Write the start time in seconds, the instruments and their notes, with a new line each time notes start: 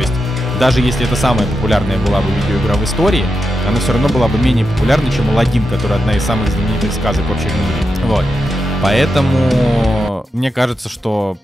0.03 analog synth bass B1, distorted electric guitar B2, kick, ride
0.37 ride
0.70 analog synth bass C#1, distorted electric guitar C#2, kick, ride
1.05 ride
1.38 snare, ride
1.72 analog synth bass A1, distorted electric guitar A2, kick, ride
2.06 analog synth bass C#1, distorted electric guitar C#2, kick, ride
2.41 ride
2.74 analog synth bass C#1, distorted electric guitar C#2, kick, ride
3.08 analog synth bass F#1, distorted electric guitar F#2, kick, ride
3.42 ride
3.76 ride
4.08 analog synth bass C#1, distorted electric guitar C#2, snare, ride
4.43 analog synth bass A1, distorted electric guitar A2, kick, ride
4.77 analog synth bass C#1, distorted electric guitar C#2, kick, ride
5.11 snare, ride
5.45 analog synth bass B1, distorted electric guitar B2, kick, ride
5.79 ride
6.12 analog synth bass C#1, distorted electric guitar C#2, kick, ride
6.45 analog synth bass E1, distorted electric guitar E2, kick, ride
6.81 snare, ride
7.13 analog synth bass D#1, distorted electric guitar D#2, kick, ride
7.49 ride
7.80 analog synth bass F#1, distorted electric guitar F#2, kick, ride
8.14 analog synth bass C#1, distorted electric guitar C#2, kick, ride
8.48 analog synth bass F#1, distorted electric guitar F#2, ride
8.85 ride
9.18 ride
9.51 analog synth bass C#1, distorted electric guitar C#2, snare, ride
9.84 analog synth bass A1, distorted electric guitar A2, kick, ride